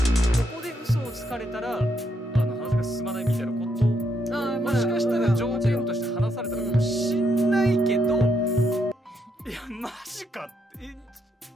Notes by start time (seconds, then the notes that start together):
Already playing: A#1
0.05 closed hi-hat
0.16 open hi-hat
0.24 closed hi-hat
0.34 mid tom, open hi-hat
0.42 A#3 F#4 D#5
0.89 mid tom
1.81 mid tom
2.35 mid tom
2.72 mid tom
3.27 mid tom
3.34 F4 D5
3.82 mid tom
4.73 mid tom
5.28 mid tom
5.64 mid tom
6.19 mid tom
6.27 A#3 F#4 D#5
6.74 mid tom
7.66 mid tom
8.21 mid tom
8.57 mid tom